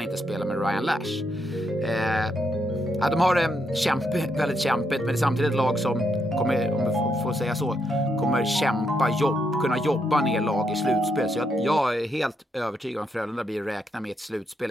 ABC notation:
X:1
M:6/8
L:1/16
Q:3/8=61
K:Db
V:1 name="Marimba"
[Bd]2 [Ac]2 [GB]2 [EA]3 [GB] [Ac]2 | [Bd]2 [ce] [Ac] [GB] [Bd] [df]2 [ce]2 [Bd]2 | [ce]2 [B=d]2 [=Ac]2 [FB]3 [_Ac] [Bd]2 | [ce]2 [df] [Bd] [Ac] [ce] [fa]2 z4 |
[df]2 [fa]2 [gb]2 [ac']2 [bd']2 [a_c']2- | [a_c']2 [=e^g]2 [^d_g]2 [dg]2 [_de]2 [Bd]2 |]
V:2 name="Marimba" clef=bass
D, F, B, F, B, F, A,, E, B, G, E, G, | G,, D, B, A, D, A, B, D, C, D, B, A, | E, C =G, =G G, C B,, F, C A, F, A, | A,, E, C A, E, A, B, E, D, E, C A, |
D, E A, A A, E E, e E G G, e | =E, ^D ^G, ^G G, D =E D _D ^D G, G |]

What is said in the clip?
inte spelar med Ryan Lash. Eh, ja, de har det kämpe, väldigt kämpigt, men det är samtidigt ett lag som kommer, om vi får säga så, kommer kämpa, jobb, kunna jobba ner lag i slutspel. Så jag, jag är helt övertygad om att Frölunda blir att räkna med ett slutspel,